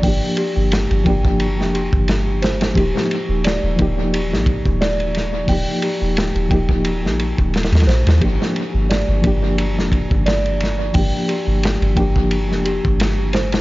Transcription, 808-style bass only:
X:1
M:4/4
L:1/16
Q:"Swing 16ths" 1/4=88
K:Gm
V:1 name="808-style bass" clef=bass
G,,, z2 G,,,2 G,,, G,,,3 F,,,2 G,,,4- G,,, | E,,, z2 E,,,2 E,,, E,,,3 B,,,2 E,,,4- E,,, | E,,, z2 E,,,2 E,,, E,,,3 B,,,2 E,,,2 E,, B,,, E,, | G,,, z2 G,,,2 G,,, G,,,3 F,,,2 G,,,4- G,,, |
G,,, z2 G,,,2 G,,, G,,,3 F,,,2 G,,,4- G,,, |]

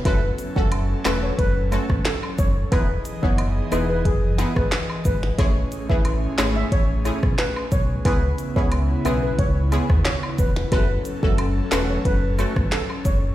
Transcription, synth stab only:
X:1
M:4/4
L:1/16
Q:1/4=90
K:F#dor
V:1 name="Synth stab"
[A,CFA] z2 [A,CFA]3 [A,CFA]2 z2 [A,CFA] z4 z | [B,DEG] z2 [B,DEG]3 [B,DEG]2 z2 [B,DEG] z4 z | [A,CEG] z2 [A,CEG]3 [A,CEG]2 z2 [A,CEG] z4 z | [B,CEG] z2 [B,CEG]3 [B,CEG]2 z2 [B,CEG] z4 z |
[A,CFA] z2 [A,CFA]3 [A,CFA]2 z2 [A,CFA] z4 z |]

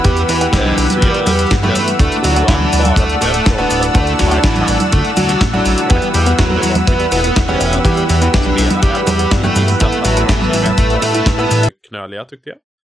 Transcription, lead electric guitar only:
X:1
M:4/4
L:1/16
Q:1/4=123
K:Em
V:1 name="Lead electric guitar"
[G,G] z [E,E] z [D,D]3 z [G,G] z [G,G]2 z [A,A]2 z | [A,A] z [F,F] z [E,E]3 z [A,A] z [A,A]2 z [B,B]2 z | [A,A] z [F,F] z [E,E]3 z [A,A] z [F,F]2 z [F,F]2 z | [B,B] z [G,G] z [F,F]3 z [B,B] z [B,B]2 z [^C^c]2 z |
[G,G] z [E,E] z [D,D]3 z [G,G] z [G,G]2 z [A,A]2 z | [A,A] z [F,F] z [E,E]3 z [A,A] z [A,A]2 z [B,B]2 z |]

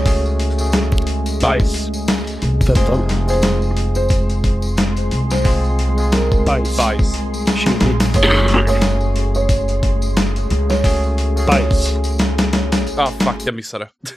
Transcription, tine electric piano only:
X:1
M:4/4
L:1/16
Q:"Swing 16ths" 1/4=89
K:Gblyd
V:1 name="Tine electric piano"
[=A,DG_A]3 [=A,DG_A]12- [=A,DG_A] | [A,CFA]3 [A,CFA]12- [A,CFA] | [A,CFA]3 [A,CFA]12- [A,CFA] | [=A,DG_A]3 [=A,DG_A]12- [=A,DG_A] |
[=A,DG_A]3 [=A,DG_A]12- [=A,DG_A] |]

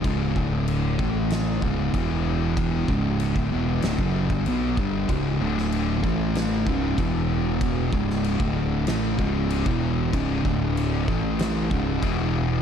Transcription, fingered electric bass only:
X:1
M:4/4
L:1/16
Q:1/4=95
K:C#phr
V:1 name="Fingered electric bass" clef=bass
C,,,2 D,,,4 A,,,4 C,,,2 E,,,4- | E,,,2 C,,,3 D,,, E,,,2 D,,, F,,,2 =G,,, B,,,2 G,,,2 | C,,,2 D,,,4 A,,,4 C,,,2 E,,,4- | E,,,2 C,,,3 D,,,3 A,,,2 C,,,3 E,,,3 |
C,,,2 D,,,4 A,,,4 C,,,2 E,,,4 |]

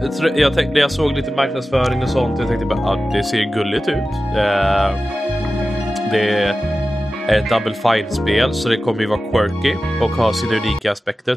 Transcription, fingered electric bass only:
X:1
M:4/4
L:1/16
Q:"Swing 16ths" 1/4=89
K:Bbdor
V:1 name="Fingered electric bass" clef=bass
z2 =B,,,2 z ^F,,,2 z3 F,,,2 E,,2 A,,,2 | B,,,3 z4 C,, B,,,2 z D,, C,,2 z A,,, | B,,,3 z4 E,, D,,2 z C,, z4 | E,,3 z4 F,,3 E,,2 F,,2 z D,, |]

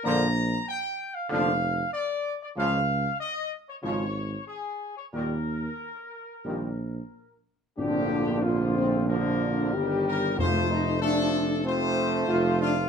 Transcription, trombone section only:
X:1
M:4/4
L:1/8
Q:1/4=94
K:Bb
V:1 name="Trombone section" clef=bass
[D,F,] z3 [D,F,] z3 | [_D,F,] z3 [D,F,] z3 | [B,,E,] z3 [B,,E,] z3 | [D,F,]2 [D,F,]2 [D,F,]2 [E,G,]2 |
[F,A,]2 [F,A,]2 [F,A,]4 |]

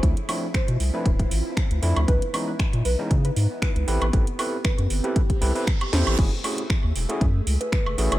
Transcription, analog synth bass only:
X:1
M:4/4
L:1/16
Q:"Swing 16ths" 1/4=117
K:Alyd
V:1 name="Analog synth bass" clef=bass
=D,, z4 B,, =C,, z =D,,,2 A,,, z2 D,, =F,, D,, | C,, z4 ^A,, B,,, z C,2 G,, z2 C,, =A,,, A,,, | A,,, z4 F,, =G,,, z3 =C,, z3 E,, A,,, | F,,, z4 D,, E,,, z F,,2 C,, z2 F,,, A,,, F,,, |]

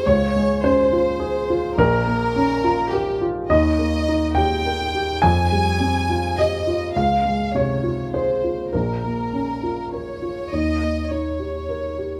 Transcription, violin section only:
X:1
M:3/4
L:1/8
Q:1/4=104
K:Bbdor
V:1 name="Violin section"
d2 c4 | B4 G z | e3 g3 | a4 e2 |
f2 d2 c2 | B4 d2 | e2 d4 |]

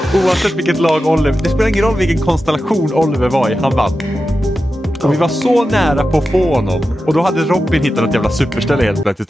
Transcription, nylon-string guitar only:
X:1
M:4/4
L:1/16
Q:"Swing 16ths" 1/4=106
K:Cm
V:1 name="Nylon-string guitar"
z C z G2 E C2 E z c z G, D z G | z C z G2 D C2 D z c z G, D z G | z C z G2 E C2 E z c z G, D z G | z C z G2 E C2 E z c z G, D z G |]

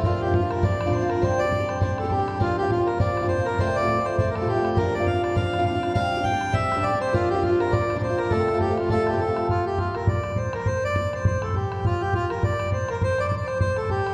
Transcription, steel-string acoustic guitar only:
X:1
M:4/4
L:1/16
Q:"Swing" 1/4=203
K:Bblyd
V:1 name="Steel-string acoustic guitar"
[B,,F,CDF]3 [CDF]2 [CDF]3 [F,CDF]3 [B,,F,CDF]2 [CDF]3 | [C,G,CDG]3 [CDG]2 [CDG]3 [G,CDG]3 [C,G,CDG]2 [CDG]3 | [B,,F,CDF]3 [CDF]2 [CDF]3 [F,CDF]3 [B,,F,CDF]2 [CDF]3 | [F,,C,G,A,CF]3 [G,A,CF]2 [G,A,CF]3 [G,A,CF]3 [F,,C,G,A,CF]2 [G,A,CF]3 |
[B,,F,CDF]3 [CDF]2 [CDF]3 [F,CDF]3 [B,,F,CDF]2 [CDF]3 | [C,G,CDG]3 [CDG]2 [CDG]3 [G,CDG]3 [C,G,CDG]2 [CDG]3 | [B,,F,CDF]3 [CDF]2 [CDF]3 [F,CDF]3 [B,,F,CDF]2 [CDF]3 | [F,,C,G,A,CF]3 [G,A,CF]2 [G,A,CF]3 [G,A,CF]3 [F,,C,G,A,CF]2 [G,A,CF]3 |
z16 | z16 | z16 | z16 |]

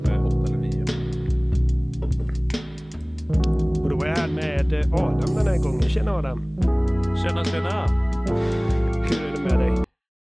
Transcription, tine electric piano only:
X:1
M:4/4
L:1/8
Q:"Swing 16ths" 1/4=73
K:B
V:1 name="Tine electric piano"
[C,D,G,CF]8 | [D,G,CF]4 [D,G,CF]4 | [F,B,EG]4 [=G,^B,^E=A]3 [F,=B,=EA] |]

